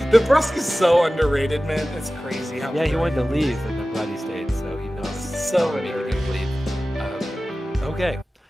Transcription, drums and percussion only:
0.13 snare medium
0.13 closed hi-hat medium
0.68 snare medium
0.68 closed hi-hat medium
1.22 kick loud
1.22 closed hi-hat medium
1.76 snare medium
1.76 closed hi-hat medium
2.31 snare medium
2.31 closed hi-hat medium
2.85 kick loud
2.85 closed hi-hat medium
3.40 snare medium
3.40 closed hi-hat medium
3.95 snare medium
3.95 closed hi-hat medium
4.49 kick loud
4.49 closed hi-hat medium
5.03 snare medium
5.03 closed hi-hat medium
5.57 snare medium
5.57 closed hi-hat medium
6.12 kick loud
6.12 crash medium
6.66 snare medium
6.66 closed hi-hat medium
7.20 snare medium
7.20 closed hi-hat medium
7.75 kick loud
7.75 closed hi-hat medium

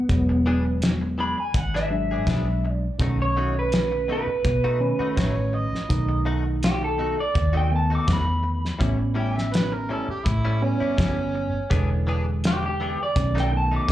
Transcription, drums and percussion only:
0.09 kick medium
0.09 closed hi-hat medium
0.82 snare loud
0.82 closed hi-hat medium
1.54 kick loud
1.54 closed hi-hat medium
1.75 snare soft
2.27 kick medium
2.27 snare loud
2.27 closed hi-hat medium
3.00 kick loud
3.00 closed hi-hat medium
3.72 snare loud
3.72 closed hi-hat medium
4.45 kick loud
4.45 closed hi-hat medium
5.17 kick medium
5.17 snare loud
5.17 closed hi-hat medium
5.75 snare soft
5.90 kick loud
5.90 closed hi-hat medium
6.63 snare loud
6.63 closed hi-hat medium
7.35 kick loud
7.35 closed hi-hat medium
8.08 kick loud
8.08 snare loud
8.08 closed hi-hat medium
8.65 snare soft
8.81 kick loud
8.81 closed hi-hat medium
9.38 snare soft
9.54 snare loud
9.54 closed hi-hat medium
10.26 kick loud
10.26 closed hi-hat medium
10.98 kick medium
10.98 snare loud
10.98 closed hi-hat medium
11.71 kick loud
11.71 closed hi-hat medium
12.44 snare loud
12.44 closed hi-hat medium
13.16 kick loud
13.16 closed hi-hat medium
13.37 snare soft
13.88 kick medium

